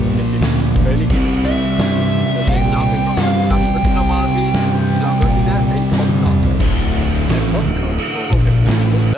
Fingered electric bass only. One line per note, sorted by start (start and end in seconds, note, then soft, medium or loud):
0.00 0.17 G2 loud
0.41 0.85 D2 medium
1.10 1.54 C2 loud
1.78 2.22 G2 loud
2.47 2.91 A#2 loud
3.17 3.61 G2 medium
3.85 4.29 C2 loud
4.54 4.98 G2 medium
5.22 5.66 A#2 loud
5.92 6.36 G2 loud
6.60 7.25 D1 loud
7.30 7.62 A1 loud
7.65 7.97 D1 medium
8.32 8.65 A#1 medium
8.67 9.14 A1 loud